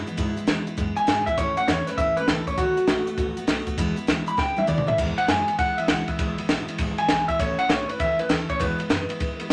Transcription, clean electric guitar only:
0.97 G#5
1.26 E5
1.38 C#5
1.57 F#5
1.68 C#5
1.87 B4
1.98 E5
2.17 B4
2.29 A4
2.48 C#5
2.58 F#4
4.28 B5
4.39 G5
4.58 E5
4.69 D5
4.88 E5
5.18 F#5
5.29 G#5
5.59 F#5
5.78 E5
5.89 F#5
6.08 E5
6.99 G#5
7.28 E5
7.40 C#5
7.59 F#5
7.69 C#5
7.89 B4
8.00 E5
8.20 B4
8.29 A4
8.50 C#5
8.60 B4

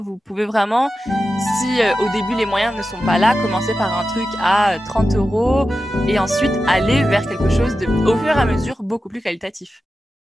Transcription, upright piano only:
1.05 G1 G2 D3 A3 B3 G4
3.00 A1 A2 E3 A3 C4 G4
4.96 G1 G2 D3 A3 B3 G4
5.45 D2 D3 A3 B3 G4
5.93 G1 G2 D3 A3 B3 G4
6.42 D2 D3 A3 B3 G4
6.73 F#1
6.80 G1
6.86 G#1
6.90 A1 A2 E3 A3 C4 G4
7.39 E1 E2 E3 A3 C4 G4
7.86 A1 A2 E3 A3 C4 G4
8.35 E1 E2 E3 A3 C4 G4
8.66 A1

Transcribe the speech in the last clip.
Vous pouvez vraiment si euh, au début les moyens ne sont pas là, commencer par un truc à 30 euh, euros et ensuite aller vers quelque chose de, au fur et à mesure, beaucoup plus qualitatif.